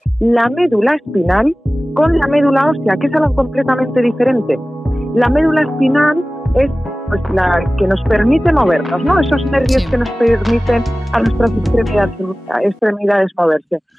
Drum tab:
HH |xxxx-xxxxxxxxxxx|xxxxxxxxxxxxxxxx|xxxxxxxxxxxxxxxx|xxxxxxxxxxxx----|
CP |----x-------x---|----x-------x---|----x-------x---|-x--x-----------|
BD |o-----o-o-o-----|o-------o-o-----|o-----o-o-o-----|o-------o-o-----|